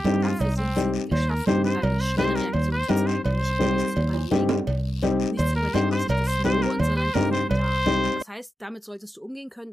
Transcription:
Already playing: trumpet G4
0.04 fingered electric bass G2, upright piano C4 D#4 G4, cowbell, high conga, low timbale, short guiro
0.22 trumpet F4, short guiro
0.40 fingered electric bass C2, trumpet D#4, cowbell, high conga, long guiro
0.57 trumpet C4
0.76 upright piano C4 D#4 G4, cowbell, high conga, short guiro
0.94 short guiro
1.11 fingered electric bass D#2, trumpet C5, cowbell, high conga, long guiro
1.29 trumpet A#4
1.46 fingered electric bass G2, upright piano C4 D#4 G4, trumpet C5, cowbell, high conga, low conga, short guiro
1.64 trumpet C5, short guiro
1.82 fingered electric bass C2, trumpet A#4, cowbell, high conga, long guiro
2.00 trumpet C5
2.17 upright piano C4 D#4 G4, trumpet C5, cowbell, high conga, short guiro
2.35 trumpet A#4, short guiro
2.53 fingered electric bass D#2, trumpet C5, cowbell, high conga, long guiro
2.72 trumpet C5
2.88 fingered electric bass G2, upright piano C4 D#4 G4, trumpet A#4, cowbell, high conga, low timbale, short guiro
3.06 trumpet C5, short guiro
3.24 fingered electric bass C2, trumpet C5, cowbell, high conga, long guiro
3.59 upright piano C4 D#4 G4, cowbell, high conga, short guiro
3.78 short guiro
3.96 fingered electric bass D#2, cowbell, high conga, long guiro
4.14 high timbale
4.31 fingered electric bass G2, upright piano C4 D#4 G4, cowbell, high conga, low conga, short guiro
4.49 low timbale, short guiro
4.67 fingered electric bass C2, cowbell, high conga, long guiro
5.02 upright piano C4 D#4 G4, cowbell, high conga, short guiro
5.20 short guiro
5.37 fingered electric bass D#2, trumpet C5, cowbell, high conga, long guiro
5.55 trumpet A#4
5.74 fingered electric bass G2, upright piano C4 D#4 G4, trumpet C5, cowbell, high conga, low timbale, short guiro
5.91 trumpet C5, short guiro
6.09 fingered electric bass C2, trumpet A#4, cowbell, high conga, long guiro
6.27 trumpet C5
6.44 upright piano C4 D#4 G4, trumpet C5, cowbell, high conga, short guiro
6.62 trumpet A#4, short guiro
6.79 fingered electric bass D#2, trumpet C5, cowbell, high conga, long guiro
6.97 trumpet C5
7.14 fingered electric bass G2, upright piano C4 D#4 G4, trumpet A#4, cowbell, high conga, low conga, low timbale, short guiro
7.32 trumpet C5, short guiro
7.50 fingered electric bass C2, trumpet C5, cowbell, high conga, long guiro
7.86 upright piano C4 D#4 G4, cowbell, high conga, short guiro
8.04 short guiro

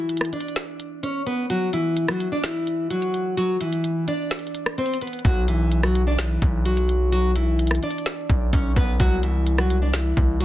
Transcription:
Already playing: nylon-string guitar E3 E4
0.09 closed hi-hat
0.17 cross-stick, closed hi-hat
0.25 closed hi-hat
0.33 nylon-string guitar D4 D5, closed hi-hat
0.41 closed hi-hat
0.48 closed hi-hat
0.56 snare, closed hi-hat
0.80 closed hi-hat
1.03 nylon-string guitar C#4 C#5, closed hi-hat
1.27 nylon-string guitar B3 B4, closed hi-hat
1.50 nylon-string guitar F#3 F#4, closed hi-hat
1.73 nylon-string guitar E3 E4, closed hi-hat
1.97 closed hi-hat
2.08 nylon-string guitar F#3 F#4, cross-stick
2.20 closed hi-hat
2.32 nylon-string guitar D4 D5
2.44 nylon-string guitar E3 E4, snare, closed hi-hat
2.67 closed hi-hat
2.90 nylon-string guitar F#3 F#4, closed hi-hat
3.02 closed hi-hat
3.14 closed hi-hat
3.37 nylon-string guitar F#3 F#4, closed hi-hat
3.61 nylon-string guitar E3 E4, closed hi-hat, open hi-hat
3.73 closed hi-hat
3.84 closed hi-hat
4.08 nylon-string guitar D4 D5, closed hi-hat
4.31 snare, closed hi-hat
4.39 closed hi-hat
4.47 closed hi-hat
4.55 closed hi-hat
4.66 cross-stick
4.78 nylon-string guitar C4 C5, closed hi-hat
4.86 closed hi-hat
4.94 closed hi-hat
5.01 nylon-string guitar B3 B4, closed hi-hat
5.07 closed hi-hat
5.13 closed hi-hat
5.19 closed hi-hat
5.25 808-style bass B1, nylon-string guitar F#3 F#4, kick, closed hi-hat
5.48 nylon-string guitar E3 E4, closed hi-hat
5.72 closed hi-hat
5.83 nylon-string guitar F#3 F#4, cross-stick
5.95 closed hi-hat
6.07 nylon-string guitar D4 D5
6.19 nylon-string guitar E3 E4, snare, closed hi-hat
6.42 808-style bass B1, kick, closed hi-hat
6.65 nylon-string guitar F#3 F#4, closed hi-hat
6.77 closed hi-hat
6.89 closed hi-hat
7.12 nylon-string guitar F#3 F#4, closed hi-hat
7.36 nylon-string guitar E3 E4, closed hi-hat
7.59 closed hi-hat
7.67 cross-stick, closed hi-hat
7.75 closed hi-hat
7.83 nylon-string guitar D4 D5, closed hi-hat
7.90 closed hi-hat
7.98 closed hi-hat
8.06 snare, closed hi-hat
8.30 808-style bass B1, kick, closed hi-hat
8.53 808-style bass B1, nylon-string guitar C#4 C#5, kick, closed hi-hat
8.76 808-style bass B1, nylon-string guitar B3 B4, kick, closed hi-hat
9.00 808-style bass C2, nylon-string guitar F#3 F#4, kick, closed hi-hat
9.23 nylon-string guitar E3 E4, closed hi-hat
9.47 closed hi-hat
9.58 nylon-string guitar F#3 F#4, cross-stick
9.70 closed hi-hat
9.82 nylon-string guitar D4 D5
9.94 nylon-string guitar E3 E4, snare, closed hi-hat
10.17 808-style bass C2, kick, closed hi-hat
10.40 nylon-string guitar F#3 F#4, closed hi-hat

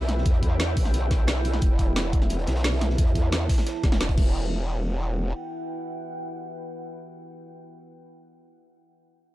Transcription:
Already playing: wobble bass B1, ambient pad E4 B4 E5 G5
0.09 snare, closed hi-hat
0.18 snare
0.26 wobble bass E2, kick, closed hi-hat
0.34 closed hi-hat
0.43 kick, closed hi-hat
0.60 snare, closed hi-hat
0.77 wobble bass B1, kick, closed hi-hat, open hi-hat
0.85 snare
0.94 closed hi-hat
1.11 kick, snare, closed hi-hat
1.27 snare, closed hi-hat
1.36 snare
1.45 closed hi-hat
1.53 snare
1.61 wobble bass E1, ambient pad A5, kick, closed hi-hat
1.79 kick, closed hi-hat
1.96 snare, closed hi-hat
2.13 kick, closed hi-hat
2.22 snare
2.30 closed hi-hat
2.39 closed hi-hat
2.47 wobble bass B1, snare, closed hi-hat
2.56 snare, closed hi-hat
2.64 snare, closed hi-hat
2.81 snare, closed hi-hat
2.90 snare
2.98 wobble bass E2, kick, closed hi-hat
3.07 closed hi-hat
3.15 kick, closed hi-hat
3.32 snare, closed hi-hat
3.49 kick, snare, closed hi-hat, open hi-hat
3.58 snare, closed hi-hat
3.67 snare, closed hi-hat
3.84 wobble bass E1, kick, snare, closed hi-hat
3.92 snare, closed hi-hat
4.01 snare, closed hi-hat
4.09 kick, closed hi-hat
4.18 wobble bass E1, ambient pad E4 B4 F#5 G5, kick, crash

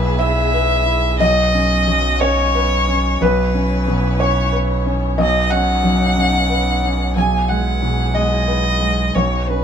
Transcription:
Already playing: felt piano B1 B2 E4 B4, sub bass B1, string section B3 G#4 E5, violin B4
0.19 felt piano E4 E5, violin E5
0.54 felt piano B4
0.86 felt piano E4
1.19 felt piano B1 D#5, string section F#4 C#5, violin D#5
1.54 felt piano C#4
1.88 felt piano F#2
2.20 felt piano C#4 C#5, violin C#5
2.55 felt piano B4
2.88 felt piano C#4
3.21 felt piano B1 B4, sub bass B1, string section B3 E4, violin B4
3.54 felt piano C#4
3.88 felt piano B2
4.20 felt piano C#4 C#5, violin C#5
4.53 felt piano B4
4.86 felt piano C#4
5.18 felt piano B1 D#5, string section D#4, violin D#5
5.50 felt piano C#4 F#5, violin F#5
5.83 felt piano F#2
6.16 felt piano C#4
6.50 felt piano B4
6.84 felt piano C#4
7.16 felt piano B1 G#5, string section E4 G#4, violin G#5
7.49 felt piano G#3 F#5, violin F#5
7.83 felt piano B2
8.14 felt piano G#3 D#5, violin D#5
8.48 felt piano B4
8.80 felt piano G#3
9.14 sub bass B1, felt piano B1 C#5, string section C#4 D#4 B4, violin C#5
9.48 felt piano C#4 B4, violin B4

